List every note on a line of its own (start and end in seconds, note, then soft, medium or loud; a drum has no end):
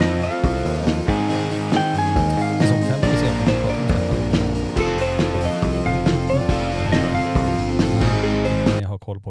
0.00 0.21 F2 medium
0.00 0.28 F2 loud
0.00 0.22 F3 medium
0.00 1.08 F3 medium
0.00 0.18 A3 medium
0.00 1.05 C4 medium
0.00 1.08 C4 loud
0.00 0.20 C4 medium
0.00 0.21 F4 medium
0.00 1.06 F4 medium
0.00 1.08 F4 loud
0.00 1.06 A4 medium
0.00 1.08 A4 loud
0.00 0.21 A4 medium
0.00 1.06 C5 medium
0.00 0.23 D#5 medium
0.00 snare loud
0.00 open hi-hat medium
0.19 0.32 A3 medium
0.19 0.31 C4 medium
0.19 open hi-hat medium
0.23 0.82 F5 loud
0.30 0.54 A3 soft
0.30 0.54 C4 soft
0.30 0.53 F4 medium
0.30 0.51 A4 medium
0.44 0.62 C2 loud
0.44 kick loud
0.44 open hi-hat medium
0.53 0.76 A3 soft
0.53 0.76 C4 soft
0.53 0.74 F4 medium
0.53 0.74 A4 medium
0.65 1.01 D#2 medium
0.65 open hi-hat medium
0.75 0.82 A3 soft
0.75 0.83 C4 medium
0.75 0.83 F4 medium
0.75 0.84 A4 medium
0.82 1.07 F2 medium
0.82 1.07 F3 loud
0.82 1.05 A3 medium
0.82 1.06 C4 loud
0.82 1.07 F4 loud
0.82 1.08 A4 loud
0.82 1.05 D#5 loud
0.87 snare loud
0.87 open hi-hat medium
1.05 1.80 G#2 loud
1.05 2.80 G#2 loud
1.05 1.18 G#3 medium
1.05 2.77 C4 medium
1.05 1.18 C4 medium
1.05 2.78 D#4 medium
1.05 1.17 D#4 medium
1.05 2.78 G#4 medium
1.05 1.16 G#4 medium
1.05 2.78 C5 medium
1.05 kick loud
1.09 2.81 D#3 loud
1.09 2.81 G#3 loud
1.09 open hi-hat medium
1.17 1.26 G#3 medium
1.17 1.27 C4 medium
1.17 1.28 D#4 medium
1.17 1.29 G#4 medium
1.27 1.51 G#2 medium
1.27 1.51 D#3 medium
1.27 1.48 G#3 loud
1.27 1.49 C4 medium
1.27 1.51 D#4 loud
1.27 1.52 G#4 loud
1.27 open hi-hat medium
1.49 1.72 G#3 medium
1.49 1.71 C4 medium
1.49 1.73 D#4 medium
1.49 1.73 G#4 medium
1.49 open hi-hat medium
1.72 1.94 G#2 medium
1.72 1.95 D#3 medium
1.72 1.92 G#3 medium
1.72 1.93 C4 medium
1.72 1.95 D#4 medium
1.72 1.96 G#4 medium
1.72 snare loud
1.72 open hi-hat medium
1.77 1.97 G5 loud
1.93 2.05 G#3 medium
1.93 2.06 C4 medium
1.93 2.05 D#4 medium
1.93 2.04 G#4 medium
1.93 open hi-hat medium
1.98 2.41 G#5 loud
2.06 2.29 G#3 soft
2.06 2.28 C4 soft
2.06 2.27 D#4 medium
2.06 2.26 G#4 medium
2.06 snare soft
2.16 2.34 D#2 loud
2.16 kick loud
2.16 open hi-hat medium
2.27 2.51 G#3 soft
2.27 2.51 C4 soft
2.27 2.50 D#4 medium
2.27 2.49 G#4 medium
2.37 2.91 G#2 medium
2.37 open hi-hat medium
2.42 2.62 F5 loud
2.50 2.61 G#3 soft
2.50 2.62 C4 soft
2.50 2.61 D#4 medium
2.50 2.60 G#4 medium
2.60 2.82 G#2 medium
2.60 2.83 D#3 medium
2.60 2.80 G#3 medium
2.60 2.82 C4 medium
2.60 2.83 D#4 medium
2.60 2.83 G#4 medium
2.60 3.03 D#5 medium
2.60 snare loud
2.60 open hi-hat medium
2.81 2.92 G#3 medium
2.81 3.03 C4 soft
2.81 2.93 C4 medium
2.81 3.03 D#4 soft
2.81 2.93 D#4 medium
2.81 3.04 G#4 soft
2.81 3.04 C5 medium
2.81 open hi-hat medium
2.86 2.92 G#4 medium
2.93 3.05 G#3 soft
2.93 3.05 C4 medium
2.93 3.04 D#4 medium
2.93 3.03 G#4 medium
3.03 3.74 A#1 medium
3.03 3.26 A#2 medium
3.03 3.26 D3 medium
3.03 3.23 F3 medium
3.03 3.25 A#3 medium
3.03 4.72 D4 medium
3.03 4.73 F4 medium
3.03 4.73 A#4 medium
3.03 3.43 D5 loud
3.03 4.73 D5 medium
3.03 kick loud
3.03 open hi-hat medium
3.07 3.26 D4 medium
3.07 3.27 A#4 medium
3.24 3.46 F3 medium
3.24 3.46 A#3 medium
3.24 3.46 D4 medium
3.24 3.47 A#4 medium
3.24 open hi-hat medium
3.46 3.68 A#2 medium
3.46 3.68 D3 medium
3.46 3.66 F3 medium
3.46 3.67 A#3 medium
3.46 3.68 D4 medium
3.46 3.69 A#4 medium
3.46 3.70 C5 medium
3.46 snare loud
3.46 open hi-hat medium
3.67 3.78 F3 medium
3.67 3.78 A#3 medium
3.67 3.77 D4 medium
3.67 3.75 A#4 medium
3.67 4.51 D5 medium
3.67 open hi-hat medium
3.77 4.01 F3 soft
3.77 4.00 A#3 medium
3.77 3.99 D4 medium
3.77 3.98 A#4 medium
3.89 4.07 F2 loud
3.89 kick loud
3.89 open hi-hat medium
3.99 4.23 F3 soft
3.99 4.21 A#3 soft
3.99 4.20 D4 medium
3.99 4.19 A#4 medium
4.11 4.65 A#1 medium
4.11 kick medium
4.11 open hi-hat medium
4.20 4.30 F3 medium
4.20 4.32 A#3 soft
4.20 4.31 D4 medium
4.20 4.32 A#4 medium
4.31 4.53 A#2 medium
4.31 4.54 D3 medium
4.31 4.50 F3 medium
4.31 4.52 A#3 loud
4.31 4.52 D4 medium
4.31 4.53 A#4 loud
4.31 snare loud
4.31 open hi-hat medium
4.51 4.64 F3 medium
4.51 4.65 A#3 medium
4.51 4.63 D4 medium
4.51 4.63 A#4 medium
4.51 open hi-hat medium
4.64 4.75 F3 soft
4.64 4.76 A#3 soft
4.64 4.75 D4 medium
4.64 4.75 A#4 medium
4.74 5.48 F1 medium
4.74 4.97 F2 medium
4.74 4.97 C3 medium
4.74 4.95 F3 medium
4.74 7.95 C4 medium
4.74 4.97 C4 medium
4.74 7.98 C4 medium
4.74 7.95 F4 medium
4.74 4.98 F4 medium
4.74 7.96 A4 medium
4.74 4.98 A4 medium
4.74 7.98 A4 medium
4.74 7.96 C5 medium
4.74 7.98 C5 medium
4.74 kick loud
4.74 crash loud
4.78 7.98 F4 medium
4.78 4.99 A4 medium
4.87 snare soft
4.96 5.18 F3 medium
4.96 5.17 C4 medium
4.96 5.18 F4 medium
4.96 5.18 A4 medium
4.96 open hi-hat medium
5.01 5.44 C5 medium
5.17 5.40 F2 medium
5.17 5.40 C3 medium
5.17 5.38 F3 medium
5.17 5.40 C4 medium
5.17 5.41 F4 medium
5.17 5.41 A4 medium
5.17 snare loud
5.17 open hi-hat medium
5.39 5.51 F3 medium
5.39 5.51 C4 medium
5.39 5.50 F4 medium
5.39 5.49 A4 medium
5.39 open hi-hat medium
5.45 5.86 D#5 loud
5.50 5.73 F3 soft
5.50 5.72 C4 soft
5.50 5.71 F4 medium
5.50 5.70 A4 medium
5.50 snare soft
5.62 5.80 C2 loud
5.62 kick loud
5.62 open hi-hat medium
5.71 5.96 F3 soft
5.71 5.95 C4 soft
5.71 5.94 F4 medium
5.71 5.93 A4 medium
5.85 6.39 F1 medium
5.85 6.30 F5 loud
5.85 open hi-hat medium
5.94 6.04 F3 soft
5.94 6.06 C4 soft
5.94 6.06 F4 medium
5.94 6.05 A4 medium
6.05 6.27 F2 medium
6.05 6.27 C3 medium
6.05 6.26 F3 medium
6.05 6.28 C4 medium
6.05 6.28 F4 medium
6.05 6.28 A4 medium
6.05 snare loud
6.05 open hi-hat medium
6.27 6.38 F3 medium
6.27 6.39 C4 medium
6.27 6.92 D5 loud
6.27 open hi-hat medium
6.38 6.50 C4 medium
6.38 6.50 F4 medium
6.38 6.49 A4 medium
6.43 6.50 F3 soft
6.49 7.20 F1 loud
6.49 6.71 F2 medium
6.49 6.71 C3 medium
6.49 6.70 F3 medium
6.49 6.71 C4 medium
6.49 6.72 F4 medium
6.49 6.72 A4 medium
6.49 kick loud
6.49 open hi-hat medium
6.61 snare soft
6.71 6.92 F3 medium
6.71 6.93 C4 medium
6.71 6.94 F4 medium
6.71 open hi-hat medium
6.92 7.15 F2 medium
6.92 7.15 C3 medium
6.92 7.13 F3 medium
6.92 7.14 C4 medium
6.92 7.15 A4 medium
6.92 7.15 D#5 medium
6.92 snare loud
6.92 open hi-hat medium
6.96 7.16 F4 medium
7.15 7.25 F3 medium
7.15 7.25 C4 medium
7.15 7.25 F4 medium
7.15 7.24 A4 medium
7.15 7.97 F5 loud
7.15 open hi-hat medium
7.25 7.48 C4 medium
7.25 7.47 F4 medium
7.25 7.46 A4 medium
7.29 7.49 F3 soft
7.35 7.54 C2 loud
7.35 kick loud
7.35 open hi-hat medium
7.48 7.70 F3 soft
7.48 7.70 C4 soft
7.48 7.69 F4 medium
7.48 7.68 A4 medium
7.57 7.94 G1 medium
7.57 open hi-hat medium
7.69 7.79 F3 medium
7.69 7.81 C4 medium
7.69 7.80 F4 medium
7.69 7.79 A4 medium
7.79 8.01 F2 loud
7.79 8.01 C3 loud
7.79 8.01 F3 loud
7.79 8.02 C4 loud
7.79 8.02 F4 loud
7.79 8.02 A4 loud
7.79 snare loud
7.79 open hi-hat medium
8.00 8.72 G#1 loud
8.00 8.80 G#2 loud
8.00 8.80 D#3 loud
8.00 8.12 G#3 medium
8.00 8.80 C4 medium
8.00 8.80 C4 loud
8.00 8.80 D#4 medium
8.00 8.80 D#4 loud
8.00 8.80 G#4 medium
8.00 8.80 G#4 loud
8.00 8.80 C5 medium
8.00 kick loud
8.00 crash loud
8.07 8.11 G#4 medium
8.13 8.24 G#3 medium
8.13 8.24 C4 medium
8.13 8.23 D#4 medium
8.13 8.23 G#4 medium
8.23 8.44 G#2 medium
8.23 8.45 D#3 medium
8.23 8.44 G#3 medium
8.23 8.45 C4 medium
8.23 8.45 D#4 medium
8.23 8.45 G#4 medium
8.23 8.46 G#4 medium
8.33 snare soft
8.44 8.66 G#3 medium
8.44 8.66 C4 medium
8.44 8.80 C5 loud
8.44 open hi-hat medium
8.66 8.80 G#2 medium
8.66 8.80 D#3 medium
8.66 8.80 G#3 medium
8.66 8.80 C4 medium
8.66 8.80 D#4 medium
8.66 8.80 G#4 medium
8.66 snare loud
8.66 open hi-hat medium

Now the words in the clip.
Ja, ja det, är, det är en bit. Mm. Säsong fem får vi se, de pratar om att släppa den redan nu i år. Men jag vet inte riktigt när. Nej jag har ingen aning heller. Nej, det får vi ha koll på.